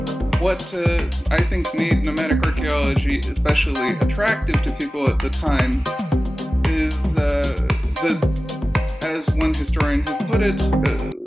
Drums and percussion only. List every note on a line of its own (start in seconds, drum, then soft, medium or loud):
0.07 open hi-hat medium
0.20 low bongo soft
0.33 finger snap medium
0.33 kick loud
0.33 shaker medium
0.46 open hi-hat soft
0.46 shaker soft
0.59 open hi-hat medium
0.59 low bongo soft
0.86 kick loud
0.86 shaker medium
0.99 finger snap soft
0.99 low bongo soft
0.99 shaker soft
1.12 open hi-hat medium
1.25 shaker soft
1.38 finger snap medium
1.38 kick loud
1.38 low bongo soft
1.38 shaker medium
1.52 shaker soft
1.65 open hi-hat medium
1.78 mid tom medium
1.78 low bongo soft
1.78 shaker soft
1.91 kick loud
1.91 shaker medium
2.04 shaker soft
2.17 open hi-hat medium
2.17 low bongo soft
2.43 finger snap medium
2.43 kick loud
2.43 shaker medium
2.57 open hi-hat soft
2.57 low bongo soft
2.57 shaker soft
2.70 open hi-hat medium
2.83 mid tom medium
2.83 shaker soft
2.96 kick loud
2.96 shaker medium
3.09 low bongo soft
3.09 shaker soft
3.22 open hi-hat medium
3.36 shaker soft
3.49 finger snap medium
3.49 kick loud
3.49 low bongo soft
3.49 shaker medium
3.62 shaker soft
3.75 open hi-hat medium
3.88 mid tom medium
3.88 low bongo soft
3.88 shaker soft
4.01 kick loud
4.01 shaker medium
4.15 shaker soft
4.28 open hi-hat medium
4.28 low bongo soft
4.54 finger snap medium
4.54 kick loud
4.54 shaker medium
4.67 open hi-hat soft
4.67 low bongo soft
4.67 shaker soft
4.80 open hi-hat medium
5.07 kick loud
5.07 low bongo soft
5.07 shaker medium
5.20 finger snap soft
5.20 shaker soft
5.33 open hi-hat medium
5.46 low bongo soft
5.46 shaker soft
5.59 finger snap medium
5.59 kick loud
5.59 shaker medium
5.73 shaker soft
5.86 open hi-hat medium
5.86 low bongo soft
5.99 mid tom medium
5.99 shaker soft
6.12 kick loud
6.12 shaker medium
6.25 low bongo soft
6.25 shaker soft
6.38 open hi-hat medium
6.65 finger snap medium
6.65 kick loud
6.65 low bongo soft
6.65 shaker medium
6.78 open hi-hat soft
6.78 shaker soft
6.91 open hi-hat medium
7.04 mid tom medium
7.04 low bongo soft
7.04 shaker soft
7.17 kick loud
7.17 shaker medium
7.30 shaker soft
7.43 open hi-hat medium
7.43 low bongo soft
7.57 shaker soft
7.70 finger snap medium
7.70 kick loud
7.70 shaker medium
7.83 low bongo soft
7.83 shaker soft
7.96 open hi-hat medium
8.09 mid tom medium
8.09 shaker soft
8.22 kick loud
8.22 low bongo soft
8.22 shaker medium
8.36 shaker soft
8.49 open hi-hat medium
8.62 low bongo soft
8.75 finger snap medium
8.75 kick loud
8.75 shaker medium
8.88 open hi-hat soft
8.88 shaker soft
9.01 open hi-hat medium
9.01 low bongo soft
9.28 kick loud
9.28 shaker medium
9.41 finger snap soft
9.41 low bongo soft
9.41 shaker soft
9.54 open hi-hat medium
9.67 shaker soft
9.80 finger snap medium
9.80 kick loud
9.80 low bongo soft
9.80 shaker medium
9.94 shaker soft
10.07 open hi-hat medium
10.20 mid tom loud
10.20 low bongo soft
10.20 shaker soft
10.33 kick loud
10.33 shaker medium
10.46 shaker soft
10.59 open hi-hat medium
10.59 low bongo soft
10.72 mid tom medium
10.72 shaker soft
10.86 finger snap medium
10.86 kick loud
10.86 shaker medium
10.99 open hi-hat soft
10.99 low bongo soft
10.99 shaker soft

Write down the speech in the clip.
what uh, I think made nomadic archaeology especially attractive to people at the time is uh, that, as one historian has put it, uh,